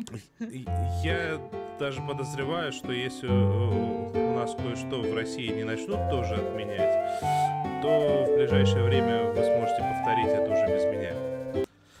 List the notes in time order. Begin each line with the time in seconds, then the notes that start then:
0.66 F2
1.09 A3 F4 G4
1.52 A3 F4 G4
1.96 D3
2.41 C4 D4 F#4
2.84 C4 D4 F#4
3.28 G2
3.71 A#3 G4 A4
4.14 A#3 G4 A4
4.58 C3
5.03 C4 E4 A4
5.47 C4 E4 A4
5.91 F2 C5
5.99 C5
6.07 C5
6.15 C5
6.22 C5
6.29 C5
6.36 A3 F4 G4 C5
6.44 C5
6.53 C5
6.60 C5
6.67 C5
6.78 A3 F4 G4 E5
7.00 F5
7.22 D3 F#5
7.45 G5
7.64 C4 D4 F#4 F#5
7.86 E5
8.00 D5 E5
8.07 C4 D4 F#4
8.26 A4
8.46 G2 A#4
8.93 A#3 G4 A#4
9.35 A#3 G4 A4 D5
9.61 F5
9.79 C3 G5
10.04 A5
10.22 C4 E4 A4
10.26 D5
10.49 E5
10.66 C4 E4 A4 D5
10.93 C5
11.10 C3
11.15 C5
11.23 C5
11.31 C5
11.40 C5
11.48 C5
11.54 C4 E4 G4 C5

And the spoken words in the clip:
Я даже подозреваю, что если у нас кое-что в России не начнут тоже отменять, то в ближайшее время вы сможете повторить это уже без меня.